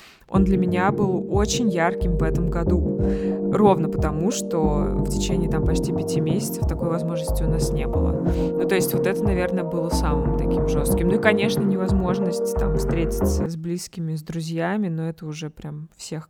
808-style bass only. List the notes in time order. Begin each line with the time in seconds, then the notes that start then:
0.36 G1
2.01 G1
2.67 D2
3.00 G1
4.65 G1
5.63 G1
7.29 G1
7.95 D2
8.27 G1
9.92 A#1
10.26 G1
10.58 G1
10.91 G1
12.56 G1
13.22 D2